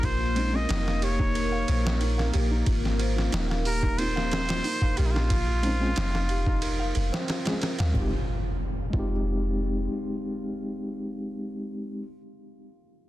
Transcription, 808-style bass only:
0, 0, Header, 1, 2, 480
1, 0, Start_track
1, 0, Key_signature, -4, "minor"
1, 0, Tempo, 659341
1, 22, Time_signature, 4, 2, 24, 8
1, 9523, End_track
2, 0, Start_track
2, 0, Title_t, "808-style bass"
2, 0, Program_c, 0, 38
2, 0, Note_on_c, 0, 34, 82
2, 484, Note_off_c, 0, 34, 0
2, 510, Note_on_c, 0, 29, 95
2, 1204, Note_off_c, 0, 29, 0
2, 1229, Note_on_c, 0, 34, 84
2, 1683, Note_off_c, 0, 34, 0
2, 1709, Note_on_c, 0, 34, 77
2, 1918, Note_off_c, 0, 34, 0
2, 1944, Note_on_c, 0, 32, 99
2, 2401, Note_off_c, 0, 32, 0
2, 2425, Note_on_c, 0, 27, 95
2, 3361, Note_off_c, 0, 27, 0
2, 3631, Note_on_c, 0, 34, 83
2, 4325, Note_off_c, 0, 34, 0
2, 4349, Note_on_c, 0, 29, 95
2, 5044, Note_off_c, 0, 29, 0
2, 5069, Note_on_c, 0, 29, 95
2, 5176, Note_off_c, 0, 29, 0
2, 5675, Note_on_c, 0, 39, 100
2, 5772, Note_off_c, 0, 39, 0
2, 5785, Note_on_c, 0, 29, 94
2, 5922, Note_off_c, 0, 29, 0
2, 6506, Note_on_c, 0, 29, 99
2, 7195, Note_off_c, 0, 29, 0
2, 9523, End_track
0, 0, End_of_file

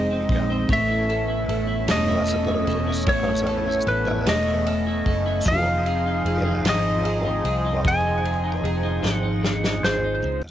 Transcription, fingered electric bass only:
0, 0, Header, 1, 2, 480
1, 0, Start_track
1, 0, Tempo, 795756
1, 415, Time_signature, 6, 3, 24, 8
1, 6291, End_track
2, 0, Start_track
2, 0, Title_t, "Fingered electric bass"
2, 0, Program_c, 0, 33
2, 0, Note_on_c, 0, 29, 83
2, 151, Note_off_c, 0, 29, 0
2, 176, Note_on_c, 0, 34, 93
2, 401, Note_off_c, 0, 34, 0
2, 416, Note_on_c, 0, 33, 108
2, 871, Note_off_c, 0, 33, 0
2, 895, Note_on_c, 0, 33, 97
2, 1120, Note_off_c, 0, 33, 0
2, 1133, Note_on_c, 0, 28, 85
2, 1589, Note_off_c, 0, 28, 0
2, 1612, Note_on_c, 0, 28, 98
2, 1854, Note_off_c, 0, 28, 0
2, 1854, Note_on_c, 0, 33, 106
2, 2309, Note_off_c, 0, 33, 0
2, 2333, Note_on_c, 0, 33, 101
2, 2558, Note_off_c, 0, 33, 0
2, 2573, Note_on_c, 0, 28, 99
2, 3028, Note_off_c, 0, 28, 0
2, 3053, Note_on_c, 0, 30, 103
2, 3278, Note_off_c, 0, 30, 0
2, 3293, Note_on_c, 0, 29, 107
2, 3748, Note_off_c, 0, 29, 0
2, 3768, Note_on_c, 0, 29, 92
2, 3996, Note_off_c, 0, 29, 0
2, 4008, Note_on_c, 0, 32, 93
2, 4466, Note_off_c, 0, 32, 0
2, 4489, Note_on_c, 0, 36, 97
2, 4716, Note_off_c, 0, 36, 0
2, 4734, Note_on_c, 0, 29, 97
2, 5190, Note_off_c, 0, 29, 0
2, 5210, Note_on_c, 0, 29, 98
2, 5438, Note_off_c, 0, 29, 0
2, 5453, Note_on_c, 0, 32, 105
2, 5910, Note_off_c, 0, 32, 0
2, 5931, Note_on_c, 0, 32, 87
2, 6159, Note_off_c, 0, 32, 0
2, 6169, Note_on_c, 0, 37, 82
2, 6291, Note_off_c, 0, 37, 0
2, 6291, End_track
0, 0, End_of_file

